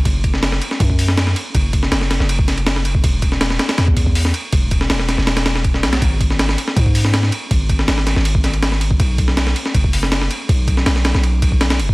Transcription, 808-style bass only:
X:1
M:4/4
L:1/16
Q:1/4=161
K:Elyd
V:1 name="808-style bass" clef=bass
F,,,6 z2 F,,6 z2 | F,,,4 F,,,3 F,,,8- F,,, | E,,,6 z2 E,,6 z2 | E,,,4 E,,,3 E,,,6- E,,, B,,,2 |
G,,,6 z2 G,,6 z2 | G,,,4 G,,,3 G,,,8- G,,, | B,,,6 z2 F,,,6 z2 | B,,,4 B,,,3 B,,,6- B,,, F,,,2 |]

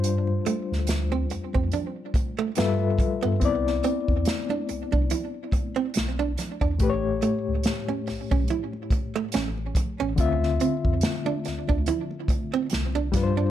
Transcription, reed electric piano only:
X:1
M:4/4
L:1/8
Q:"Swing 16ths" 1/4=71
K:Ddor
V:1 name="Reed electric piano"
[G,DFc]6 [G,FABe]2 | [B,CEd]8 | [A,,A,GB^c]8 | [D,CFe]6- [D,CFe] [G,DFBc] |]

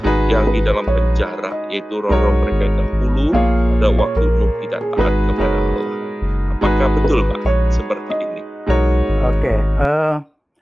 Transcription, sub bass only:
X:1
M:4/4
L:1/8
Q:"Swing 16ths" 1/4=73
K:G#dor
V:1 name="Sub bass" clef=bass
G,,,2 A,,, z2 B,,, G,,, G,,, | A,,,2 A,,, z G,,, F,,, z F,,, | G,,,2 A,,, z2 B,,, G,,, G,,, |]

